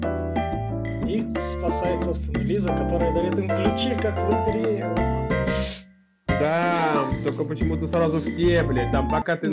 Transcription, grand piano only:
<<
  \new Staff \with { instrumentName = "Grand piano" } { \time 4/4 \key f \major \tempo 4 = 182 <e' g' b' e''>4 <g' d'' e'' g''>4 r2 | <f' c'' d'' f''>4 <a' d'' f'' a''>4 r2 | <g' c'' e'' g''>4 <a' a''>4 r8 <e' bes' c'' e''>8 <g' c'' e'' g''>4~ | <g' c'' e'' g''>8 <f' a' c'' f''>8 <a' e'' f'' a''>8 r4 <f' a' c'' f''>8 <a' e'' f'' a''>4 |
<bes' c'' ees''>8 <bes' c'' ees''>8 r2 <c'' ees'' f''>8 r8 | r8 <bes' e'' f'' bes''>8 <d'' a'' bes'' d'''>8 r2 r8 | r2 r8 g''8 aes''8 a''8 | }
  \new Staff \with { instrumentName = "Grand piano" } { \time 4/4 \key f \major <g d' ges'>8 r4. <g cis' e'>2 | r4. <f c' e'>8 r2 | <e bes d'>4. <e bes d'>8 r2 | r4. <g a e'>4. r4 |
r1 | <e a c' d'>1 | <g bes d'>2 <g cis' eis'>4. r8 | }
>>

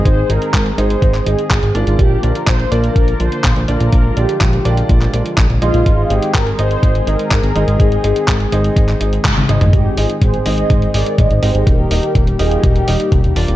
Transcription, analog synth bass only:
\new Staff \with { instrumentName = "Analog synth bass" } { \clef bass \time 4/4 \key aes \lydian \tempo 4 = 124 aes,,16 r16 aes,,16 r16 aes,,16 r16 aes,,16 r16 aes,,16 r16 aes,,16 r16 aes,,16 aes,,16 aes,,16 aes,,16 | bes,,16 r16 bes,,16 r16 bes,,16 r16 bes,,16 r16 bes,,16 r16 bes,,16 r16 bes,,16 bes,,16 bes,,16 bes,,16 | bes,,16 r16 bes,,16 r16 bes,,16 r16 bes,,16 r16 bes,,16 r16 bes,,16 r16 bes,,16 bes,,16 bes,,16 bes,,16 | aes,,16 r16 aes,,16 r16 aes,,16 r16 aes,,16 r16 aes,,16 r16 aes,,16 r16 aes,,16 aes,,16 aes,,16 aes,,16 |
aes,,16 r16 aes,,16 r16 aes,,16 r16 aes,,16 r16 aes,,16 r16 aes,,16 r16 aes,,16 aes,,16 aes,,16 aes,,16 | aes,,16 r16 aes,,16 r16 aes,,16 r16 aes,,16 r16 aes,,16 r16 aes,,16 r16 aes,,16 aes,,16 aes,,16 aes,,16 | ees,,16 r16 ees,,16 r16 ees,,16 r16 ees,,16 r16 ees,,16 r16 ees,,16 r16 ees,,16 ees,,16 ees,,16 ees,,16 | }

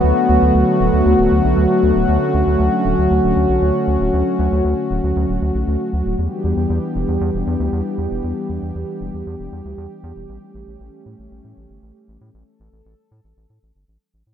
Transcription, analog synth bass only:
\new Staff \with { instrumentName = "Analog synth bass" } { \clef bass \time 4/4 \key d \major \tempo 4 = 117 d,16 r16 d,16 d,16 d,16 r16 d,,16 d,16 d,16 d,,16 d,16 b,,16 d,16 r16 d,16 d,,16 | d,16 r16 d,16 d,16 d,16 r16 d,,16 d,16 d,16 d,,16 d,16 b,,16 d,16 r16 d,16 d,,16 | d,16 r16 d,16 d,16 d,16 r16 d,,16 d,16 d,16 d,,16 d,16 b,,16 d,16 r16 d,16 d,,16 | e,16 r16 e,16 e,16 e,16 r16 e,,16 e,16 e,16 e,,16 e,16 d,16 e,16 r16 e,16 e,,16 |
e,16 r16 e,16 e,16 e,16 r16 e,,16 e,16 e,16 e,,16 e,16 d,16 e,16 r16 e,16 e,,16 | a,,16 r16 a,,16 a,,16 a,,16 r16 a,16 a,,16 a,,16 a,16 a,,16 g,,16 a,,16 r16 a,,16 a,16 | a,,16 r16 a,,16 a,,16 a,,16 r16 a,16 a,,16 a,,16 a,16 a,,16 g,,16 a,,16 r16 a,,16 a,16 | }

